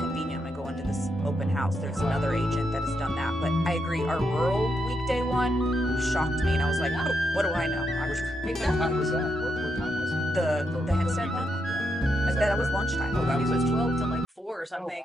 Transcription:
Already playing: E2 B3 E4 E6
0.10 C4
0.30 muted steel-string acoustic guitar stroke
0.65 B3
0.85 G2 C4
1.19 E2
1.43 F#2
1.74 G2
1.96 A1 A2 E3 E6
2.00 C#4 E4 A4
2.13 F#6
2.17 E6
2.30 E4 D#6
2.34 E6
2.52 muted steel-string acoustic guitar stroke
2.87 C#4
3.07 E2 E4 C#6
3.42 E3
3.65 muted steel-string acoustic guitar stroke
3.94 B5
3.99 A4
4.19 B1 B2 G4
4.55 E4
4.77 muted steel-string acoustic guitar stroke
5.11 B3
5.31 B1 B2 F#4
5.60 D#6
5.66 D#4
5.73 G6
5.84 C3 F#6
6.20 D#3
6.29 F#6
6.39 E2 G6 A6
6.44 E2 G4
6.78 E4
6.86 A6
6.96 G6, muted steel-string acoustic guitar stroke
7.34 D4
7.41 F#6
7.54 B1 E4 A6
7.58 G6
7.87 B2 B6
7.92 A6
8.11 muted steel-string acoustic guitar stroke
8.44 E4
8.55 G4
8.65 D#2 D#3 F#4 G#6
8.70 F#6
8.91 E6
9.01 D#4 F#6
9.19 F#6 G#6
9.23 muted steel-string acoustic guitar stroke
9.36 E6 F#6
9.56 B3 G6
9.77 F#2 D#4 F#6
10.11 D#3
10.34 D#3
10.67 E3
10.90 F#2 E4 E6
11.09 F#6
11.13 E6
11.25 C#4 D#6
11.30 E6
11.46 F#6, muted steel-string acoustic guitar stroke
11.64 G#6
11.80 A#3
12.01 C#2 C#4 G#6
12.06 F#6
12.36 C#3 G#6
12.40 F#6
12.58 muted steel-string acoustic guitar stroke
12.93 E4
13.12 B1 B2 E3 B3 G4 E6
13.48 G4
13.70 E6, muted steel-string acoustic guitar stroke
13.88 F#6
13.92 E6
14.04 B3 D#6
14.09 E6

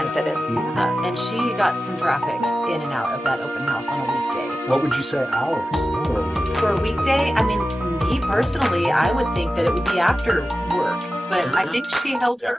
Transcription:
Already playing: D#3 D#4 F#4 A#4 D#6
0.36 D#6
0.55 D#3 D#4 F#4 A#4 A#5
0.74 B2 F#3 B3 D#4 F#4 B5
0.80 B4
0.98 D6
1.18 D#6
1.39 D6
1.60 D#6
2.02 D#6
2.23 A#5
2.40 A#3 D4 F4 A#4 D5 A#5
2.46 F5
2.63 D6
2.84 D#6
3.05 D6
3.26 F6
3.68 F6
3.88 A#5
4.09 A#5
4.29 D6
4.49 D#6
4.70 D6
4.91 F6
5.33 F6
5.53 A#5
5.71 D#2 D#3 D#4 F#4 A#4 A#5, kick, closed hi-hat
5.76 A#4
5.94 D#3 D6
6.05 D#2, kick, closed hi-hat
6.15 D#6
6.36 D#2 D6, kick, closed hi-hat
6.46 closed hi-hat
6.56 F#2 D#6, clap
6.67 D#2
6.77 D#2, kick
6.88 closed hi-hat
6.98 D#2 D#6
7.17 D#3 D#4 F#4 A#4 A#5, closed hi-hat
7.36 B1 B2 F#3 B3 D#4 B5, kick, closed hi-hat
7.42 B4
7.60 D6
7.70 closed hi-hat
7.80 D#6
8.01 B1 D6, kick
8.11 B1, kick, closed hi-hat
8.22 D#6, closed hi-hat
8.32 B2, cross-stick
8.43 F#2, kick, closed hi-hat
8.53 closed hi-hat
8.63 D#6, clap
8.84 D#3 A#5, closed hi-hat
9.02 A#1 F3 A#3 D4 A#4 D5 A#5, kick, closed hi-hat
9.08 F5
9.26 D6
9.36 A#1, kick, closed hi-hat
9.46 D#6
9.57 A#2
9.67 A#1 D6, kick, closed hi-hat
9.77 closed hi-hat
9.88 F6, clap
10.08 A#1, kick
10.19 closed hi-hat
10.29 A#1 F6
10.50 A#5, closed hi-hat
10.70 A#5, closed hi-hat
10.91 D6
11.01 closed hi-hat
11.12 D#6
11.33 D6
11.43 cross-stick, closed hi-hat
11.53 F6, closed hi-hat
11.63 cross-stick
11.74 closed hi-hat
11.84 closed hi-hat
11.94 F6, clap
12.15 A#5, closed hi-hat
12.20 closed hi-hat

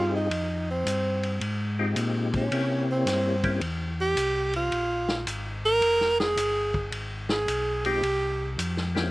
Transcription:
Already playing: G2 C4 D#4 F4 G4 G#4
0.16 D#4
0.30 F2, ride
0.71 C4
0.86 G2, hi-hat pedal, ride
1.23 ride
1.41 G#2, ride
1.79 G#3 C4 D#4 F4 G4
1.96 A#2, hi-hat pedal, ride
2.34 C#4, kick, ride
2.51 C3 A#3 C4 E4 G4 C#5, ride
2.92 C4
3.06 G2, snare, hi-hat pedal, ride
3.44 A#3 C4 C#4 E4 G4, kick, ride
3.61 E2, ride
4.01 G4
4.16 C2, hi-hat pedal, ride
4.53 F4, ride
4.72 A#1, ride
5.08 snare
5.26 G#1, hi-hat pedal, ride
5.66 A#4
5.82 F1, ride
6.01 snare
6.20 G#4, snare
6.37 G1, hi-hat pedal, ride
6.74 kick
6.92 G#1, ride
7.29 G#4, snare
7.48 B1, hi-hat pedal, ride
7.85 G#3 C4 D#4 F4 G4, ride
8.02 C2, ride
8.58 F2, hi-hat pedal, ride
8.77 snare
8.95 A#3 C4 C#4 E4 G4, snare

